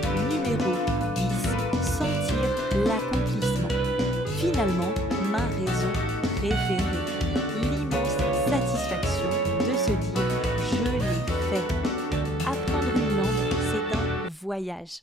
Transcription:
Already playing: G4 A4
0.03 G1 G3 B3 D4 F4 A4 B4, kick, closed hi-hat
0.17 muted clean electric guitar stroke, snare, closed hi-hat
0.31 B3 F4 A4, snare, closed hi-hat
0.45 G1 B3 F4 A4, closed hi-hat
0.60 D4 F4 A4 B4, muted clean electric guitar stroke, snare
0.73 B3 F4 A4, snare, closed hi-hat
0.87 A1 B3 F4 B4, kick, closed hi-hat
1.01 muted clean electric guitar stroke, closed hi-hat
1.16 B1, muted clean electric guitar stroke, closed hi-hat
1.29 B3 F4 A4, snare, closed hi-hat
1.44 A1 B3 D4 F4 A4 A#4 B4, kick, closed hi-hat
1.52 B4
1.59 muted clean electric guitar stroke, closed hi-hat
1.73 F1, snare
1.87 muted clean electric guitar stroke, kick, closed hi-hat
2.01 G1 B3 F4 A4 D5, open hi-hat
2.15 muted clean electric guitar stroke, closed hi-hat
2.28 C2 B2 C3 D4 E4 G4 B4 C5 D5, kick, closed hi-hat
2.43 muted clean electric guitar stroke, snare, closed hi-hat
2.57 E4 B4 E5, snare, closed hi-hat
2.71 C2 E4 B4 E5, kick, closed hi-hat
2.85 D4 E4 G4 A4, muted clean electric guitar stroke, snare
2.93 B4
2.99 muted clean electric guitar stroke, closed hi-hat
3.13 B1 E4 B4 D5, kick, closed hi-hat
3.27 muted clean electric guitar stroke, closed hi-hat
3.41 C2 B4, muted clean electric guitar stroke, closed hi-hat
3.55 E4 B4 D5, closed hi-hat
3.69 C2 D4 E4 G4 B4 D5, kick, closed hi-hat
3.83 muted clean electric guitar stroke, closed hi-hat
3.98 B1 E4 B4 D5, snare
4.12 muted clean electric guitar stroke, closed hi-hat
4.24 G1 A4, muted clean electric guitar stroke, open hi-hat
4.40 E4 B4 D5, closed hi-hat
4.54 F#1 F#3 A3 C#4 E4 A4 C#5 G#5, kick, closed hi-hat
4.68 muted clean electric guitar stroke, snare, closed hi-hat
4.82 E4 A4 C#5, closed hi-hat
4.96 F#1 E4 A4 C#5, kick, closed hi-hat
5.10 C#4 E4 G#4 A4, muted clean electric guitar stroke, snare
5.24 E4 A4 C#5, closed hi-hat
5.38 G#1 E4 A4 D#5, kick, closed hi-hat
5.52 muted clean electric guitar stroke, closed hi-hat
5.66 B1 A3 B3 D#4 F#4 G4 A4, muted clean electric guitar stroke, closed hi-hat
5.80 G4 A4 D#5, closed hi-hat
5.94 A1 D#4 F#4 G4 A4 F#5, kick, closed hi-hat
6.08 muted clean electric guitar stroke, closed hi-hat
6.23 F#1, snare
6.36 muted clean electric guitar stroke, kick, closed hi-hat
6.50 B1 G4 A4 D#5 F#5, kick, open hi-hat
6.65 muted clean electric guitar stroke, closed hi-hat
6.78 E2 D3 E3 G3 D4 F#4 G4 A4 D5 F#5, kick, closed hi-hat
6.92 muted clean electric guitar stroke, closed hi-hat
7.06 G4 A4 E5, snare, closed hi-hat
7.20 E2 G4 A4 E5, kick, closed hi-hat
7.34 D4 F#4 G4 A4, muted clean electric guitar stroke, snare
7.48 muted clean electric guitar stroke, snare, closed hi-hat
7.63 D2 G4 A4 D5, kick, closed hi-hat
7.77 muted clean electric guitar stroke, closed hi-hat
7.91 C#2 C#3 B3 D4 F4 G#4 B4 C#5, muted clean electric guitar stroke, closed hi-hat
8.05 F4 B4 D5, snare, closed hi-hat
8.18 C#2 D4 F4 G#4 B4 C#5 D5, kick, closed hi-hat
8.32 muted clean electric guitar stroke, closed hi-hat
8.46 B1 F4 B4 D5, snare
8.61 muted clean electric guitar stroke, closed hi-hat
8.74 C#2 D#5, muted clean electric guitar stroke, open hi-hat
8.89 F4 B4 D5, closed hi-hat
9.02 F#1 F#3 A3 C#4 E4 G#4 A4 C#5, kick, closed hi-hat
9.17 muted clean electric guitar stroke, snare, closed hi-hat
9.31 E4 A4 C#5, snare, closed hi-hat
9.45 F#1 E4 A4 C#5, closed hi-hat
9.59 C#4 E4 G#4 A4, muted clean electric guitar stroke, snare
9.73 E4 A4 C#5, closed hi-hat
9.87 A1 E4 A4 D#5, kick, closed hi-hat
10.02 muted clean electric guitar stroke, closed hi-hat
10.15 B1 A3 B3 D#4 F#4 G4 A4 B4, muted clean electric guitar stroke, closed hi-hat
10.30 G4 A4 D#5, snare, closed hi-hat
10.43 A1 D#4 F#4 G4 A4 B4 F#5, kick, closed hi-hat
10.58 muted clean electric guitar stroke, closed hi-hat
10.72 F#1, snare
10.86 muted clean electric guitar stroke, kick, closed hi-hat
11.00 B1 G4 A4 D#5, open hi-hat
11.13 muted clean electric guitar stroke, closed hi-hat
11.27 E2 E3 G3 D4 F#4 G4 A4 B4 D5 F#5, kick, closed hi-hat
11.42 muted clean electric guitar stroke, snare, closed hi-hat
11.55 G4 A4 E5, snare, closed hi-hat
11.69 E2 G4 A4 E5, kick, closed hi-hat
11.83 D4 F#4 G4 A4, muted clean electric guitar stroke, snare
11.97 muted clean electric guitar stroke, snare, closed hi-hat
12.11 D2 G4 A4 D5, kick, closed hi-hat
12.25 muted clean electric guitar stroke, closed hi-hat
12.40 E2, muted clean electric guitar stroke, closed hi-hat
12.53 G4 A4 D5, closed hi-hat
12.67 E2 D4 F#4 G4 A4 D5, kick, closed hi-hat
12.81 muted clean electric guitar stroke, closed hi-hat
12.95 D2 G4 A4 D5, snare
13.09 muted clean electric guitar stroke, closed hi-hat
13.23 B1, muted clean electric guitar stroke, open hi-hat
13.37 G4 A4 D5, closed hi-hat
13.51 E1 D4 F#4 G4 A4 D5, kick, snare, crash
13.93 E1 D4 F#4 G4 A4 D5, kick, snare

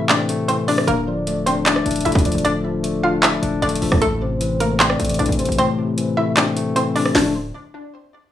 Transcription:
Already playing: A2 C3 E3 A3 C4
0.09 C4 D4 D5, clap, closed hi-hat
0.29 A3, closed hi-hat
0.48 E3 C4 C5, closed hi-hat
0.68 C3 D4 D5, open hi-hat
0.78 cross-stick
0.88 D1 D3 A#3 A#4, closed hi-hat
1.07 F3 D5
1.27 A3, closed hi-hat
1.46 C4 D4 C5, closed hi-hat
1.66 D4 D5 E5, clap, closed hi-hat
1.76 cross-stick
1.86 D1 D4, closed hi-hat
1.91 closed hi-hat
1.96 closed hi-hat
2.01 closed hi-hat
2.05 D1 A3 E4 E5, closed hi-hat
2.12 kick, closed hi-hat
2.19 closed hi-hat
2.25 F3 D5, closed hi-hat
2.32 D1, closed hi-hat
2.38 closed hi-hat
2.44 D3 D4 D5, closed hi-hat
2.64 F3
2.83 A3, closed hi-hat
3.03 D4 F4 F5
3.23 E4 D5 E5, clap, closed hi-hat
3.43 D1 D4, closed hi-hat
3.62 D1 A3 D4 D5, closed hi-hat
3.69 closed hi-hat
3.75 closed hi-hat
3.82 D1 F3, open hi-hat
3.92 kick, cross-stick
4.01 A1 A2 A3 A4, closed hi-hat
4.21 C3 C5
4.41 E3, closed hi-hat
4.60 A3 A#3 A#4, closed hi-hat
4.79 C4 C5 D5, clap, closed hi-hat
4.90 cross-stick
4.99 A1 A3, closed hi-hat
5.05 closed hi-hat
5.09 closed hi-hat
5.14 closed hi-hat
5.19 A1 E3 D4 D5, closed hi-hat
5.26 A1, closed hi-hat
5.32 closed hi-hat
5.39 C3 C5, closed hi-hat
5.45 A1, closed hi-hat
5.52 closed hi-hat
5.58 A2 C4 C5, closed hi-hat
5.78 C3
5.98 E3, closed hi-hat
6.17 A3 E4 E5
6.37 C4 D4 D5, clap, closed hi-hat
6.57 A3, closed hi-hat
6.76 E3 C4 C5, closed hi-hat
6.95 C3 D4 D5, open hi-hat
7.06 cross-stick
7.15 D1 D3 F3 A3 D4 D5, snare, open hi-hat

